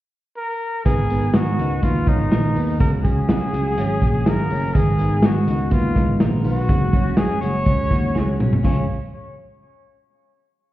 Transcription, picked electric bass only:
0.86 1.27 G#1 medium
1.34 1.55 G#2 medium
1.58 1.79 C#2 medium
1.83 2.04 D#2 medium
2.07 2.32 G#1 medium
2.32 2.52 A#1 medium
2.56 2.80 D#2 medium
2.80 3.31 C#2 medium
3.29 3.50 C#3 medium
3.53 3.74 C#2 medium
3.78 3.99 G#1 medium
4.02 4.22 A#1 medium
4.26 4.47 G#1 medium
4.51 4.71 F#1 medium
4.75 5.25 G#1 medium
5.23 5.44 G#2 loud
5.47 5.68 C#2 medium
5.71 5.92 D#2 medium
5.96 6.17 G#1 medium
6.21 6.41 A#1 medium
6.45 6.66 B1 loud
6.69 7.11 F#1 loud
7.18 7.39 F#2 loud
7.42 7.63 F#1 medium
7.66 7.87 C#2 medium
7.91 8.12 D#2 medium
8.15 8.36 C#2 medium
8.40 8.60 B1 medium
8.64 8.87 C#2 medium

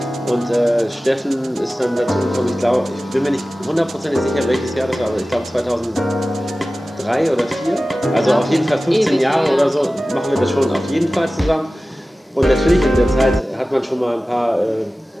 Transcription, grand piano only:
0.00 1.78 C#3 medium
0.00 1.78 B3 medium
0.00 1.79 D#4 medium
0.00 1.79 E4 medium
0.00 1.79 F#4 medium
0.00 1.54 G#4 medium
1.57 1.81 G#4 medium
1.83 1.96 B4 medium
1.97 2.21 D#5 medium
2.08 4.11 G2 medium
2.08 4.11 A#3 medium
2.08 4.11 C4 medium
2.08 4.12 D4 medium
2.08 4.12 F4 medium
2.08 4.12 A4 medium
4.15 5.92 F2 medium
4.15 5.93 G#3 medium
4.15 5.93 C4 medium
4.15 5.93 D#4 medium
4.15 5.93 G4 medium
4.15 5.94 A#4 medium
5.96 7.99 G#2 medium
5.96 7.99 B3 medium
5.96 7.99 C#4 medium
5.96 8.00 D#4 medium
5.96 8.00 F#4 medium
5.96 7.49 A#4 medium
7.52 7.65 C#5 medium
7.66 7.77 F5 medium
7.78 7.90 D#5 medium
7.91 8.16 B4 medium
8.03 10.06 C#3 medium
8.03 10.06 B3 medium
8.03 10.06 D#4 medium
8.03 10.06 E4 medium
8.03 10.07 F#4 medium
8.03 9.81 G#4 medium
9.85 9.97 E5 medium
9.98 10.10 D#5 medium
10.11 10.23 B4 medium
10.24 10.48 G#4 medium
10.35 11.37 G2 medium
10.35 11.37 A#3 medium
10.35 11.37 C4 medium
10.35 11.38 D4 medium
10.35 11.38 F4 medium
10.35 11.38 A4 medium
12.43 12.74 G#3 loud
12.43 12.74 C4 loud
12.43 12.74 D#4 loud
12.43 12.74 G4 loud
12.43 12.75 A#4 loud
12.82 13.13 G#3 medium
12.82 13.13 C4 medium
12.82 13.13 D#4 medium
12.82 13.13 G4 medium
12.82 13.13 C5 loud
13.20 13.41 G#3 medium
13.20 13.41 C4 medium
13.20 13.41 D#4 medium
13.20 13.41 G4 medium
13.20 13.41 C5 medium

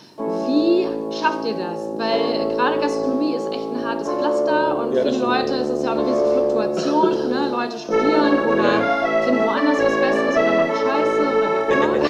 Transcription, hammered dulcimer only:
0.18 2.09 A3 medium
0.18 2.11 C#4 medium
0.18 2.12 E4 medium
0.18 2.14 A4 medium
2.10 4.05 A3 medium
2.10 4.12 C#4 medium
2.10 4.13 E4 medium
2.14 4.08 A4 medium
4.05 5.95 A3 medium
4.05 5.96 D4 medium
4.05 5.97 F4 medium
4.05 5.99 A4 medium
5.96 8.20 A3 medium
5.96 8.27 D4 medium
5.96 8.28 F4 medium
5.96 8.21 A4 medium
8.20 8.40 A3 medium
8.20 8.41 C#4 medium
8.20 8.41 E4 medium
8.20 8.41 A4 medium
8.77 8.98 A3 medium
8.77 8.98 C#4 medium
8.77 8.98 E4 medium
8.77 8.99 A4 medium
9.31 9.50 A3 soft
9.31 9.50 C#4 soft
9.31 9.50 E4 soft
9.31 9.51 A4 medium
9.53 9.73 A3 medium
9.53 9.74 C#4 medium
9.53 9.74 E4 soft
9.53 9.74 A4 medium
10.10 10.30 A3 medium
10.10 10.30 C#4 soft
10.10 10.31 E4 medium
10.10 10.31 A4 medium
10.68 10.88 A3 medium
10.68 10.88 C#4 medium
10.68 10.89 E4 medium
10.68 10.89 A4 medium
11.19 11.39 A3 soft
11.19 11.39 C#4 soft
11.19 11.40 E4 soft
11.19 11.40 A4 medium
11.45 11.64 A3 medium
11.45 11.64 C#4 soft
11.45 11.64 E4 medium
11.45 11.64 A4 medium
12.02 12.08 A3 medium
12.02 12.08 D4 medium
12.02 12.08 F4 medium
12.02 12.08 A4 medium

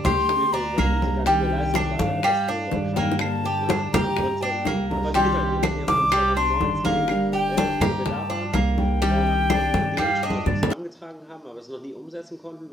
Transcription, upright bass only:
0.05 0.74 D2 medium
0.78 1.93 C2 medium
1.99 2.68 G2 medium
2.72 3.87 G2 medium
3.94 4.63 G2 medium
4.67 5.81 C2 medium
5.88 6.56 C2 medium
6.60 7.75 G1 medium
7.80 8.49 G2 medium
8.54 9.68 C2 medium
9.74 10.43 G2 medium
10.46 10.73 G2 medium

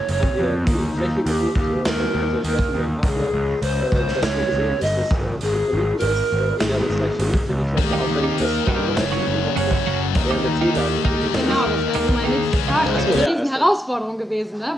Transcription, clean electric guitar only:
7.93 8.13 D#3 medium
7.93 8.13 A#3 medium
7.93 8.13 D#4 medium
7.93 8.13 G4 medium
8.23 8.43 D#3 medium
8.23 8.43 A#3 medium
8.23 8.43 D#4 medium
8.23 8.43 G4 medium
8.68 8.87 D#3 medium
8.68 8.87 A#3 medium
8.68 8.88 D#4 medium
8.68 8.88 G4 medium
8.97 muted clean electric guitar stroke soft
9.12 9.25 F#3 medium
9.12 9.26 A#3 medium
9.12 9.26 C#4 medium
9.12 9.26 F#4 medium
9.27 muted clean electric guitar stroke soft
9.56 9.76 F#3 medium
9.56 9.76 A#3 medium
9.56 9.76 C#4 medium
9.56 9.77 F#4 medium
9.86 10.06 F#3 medium
9.86 10.06 A#3 medium
9.86 10.06 C#4 medium
9.86 10.06 F#4 medium
10.31 10.51 D#3 medium
10.31 10.51 A#3 medium
10.31 10.51 D#4 medium
10.31 10.50 G4 medium
10.61 10.81 D#3 medium
10.61 10.81 A#3 medium
10.61 10.80 D#4 medium
10.61 10.80 G4 medium
11.05 11.24 D#3 medium
11.05 11.25 A#3 medium
11.05 11.25 D#4 medium
11.05 11.25 G4 medium
11.36 muted clean electric guitar stroke soft
11.51 11.65 D#3 medium
11.51 11.65 A#3 medium
11.51 11.65 D#4 medium
11.51 11.65 G4 medium
11.66 muted clean electric guitar stroke soft
11.95 12.14 D#3 medium
11.95 12.14 A#3 medium
11.95 12.14 D#4 medium
11.95 12.14 G4 medium
12.23 12.43 D#3 medium
12.23 12.43 A#3 medium
12.23 12.44 D#4 medium
12.23 12.44 G4 medium
12.68 12.88 F3 medium
12.68 12.88 G#3 medium
12.68 12.88 C#4 medium
12.68 12.88 F4 medium
12.97 13.18 F3 medium
12.97 13.18 G#3 medium
12.97 13.17 C#4 medium
12.97 13.17 F4 medium

